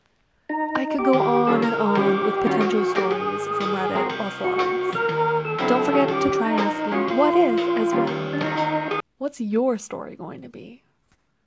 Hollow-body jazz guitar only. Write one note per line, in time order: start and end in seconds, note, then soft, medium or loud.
1.47 1.61 D#3 medium
1.47 1.61 G3 medium
1.47 1.61 C#4 medium
1.47 1.62 F4 medium
1.96 2.10 D#3 medium
1.96 2.11 G3 medium
1.96 2.11 C#4 medium
1.96 2.11 F4 medium
2.46 2.60 D#3 medium
2.46 2.60 G3 medium
2.46 2.60 C#4 medium
2.46 2.60 F4 medium
3.95 4.09 G#3 medium
3.95 4.09 C4 medium
3.95 4.09 F#4 medium
3.95 4.09 A#4 medium
5.59 5.89 D3 medium
5.59 5.89 F#3 medium
5.59 5.90 C4 medium
5.59 5.90 E4 medium
5.92 6.35 D#3 soft
5.92 6.35 G3 medium
5.92 6.35 C#4 medium
5.92 6.36 F4 medium
6.91 7.06 G#3 medium
6.91 7.06 C#4 medium
6.91 7.06 F4 medium
7.92 8.54 D#3 soft
7.92 8.54 G3 medium
7.92 8.54 C#4 medium
7.92 8.54 F4 medium